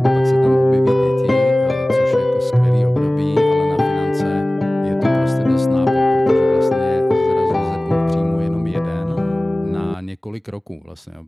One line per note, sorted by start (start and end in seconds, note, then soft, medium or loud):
0.04 2.49 C3 medium
0.04 1.71 G4 medium
0.45 1.27 C4 medium
0.87 1.28 B4 medium
1.28 2.49 C4 medium
1.28 1.69 C5 loud
1.70 1.89 D5 medium
1.90 2.12 C5 loud
2.13 3.79 B4 medium
2.53 2.95 B2 medium
2.96 3.78 D3 medium
3.37 3.78 A4 loud
3.79 5.02 D3 medium
3.79 5.02 G4 loud
4.20 4.61 G3 soft
4.61 5.04 G3 soft
5.02 7.44 C3 medium
5.02 5.43 C4 soft
5.02 6.68 E4 medium
5.45 6.25 C4 medium
5.87 6.27 G4 loud
6.26 7.45 C4 medium
6.26 6.69 A4 loud
6.71 7.10 G4 medium
7.11 7.51 A4 medium
7.50 9.94 E2 medium
7.54 9.94 G4 medium
7.91 8.74 E3 medium
8.75 9.94 E3 medium
9.17 9.94 G3 soft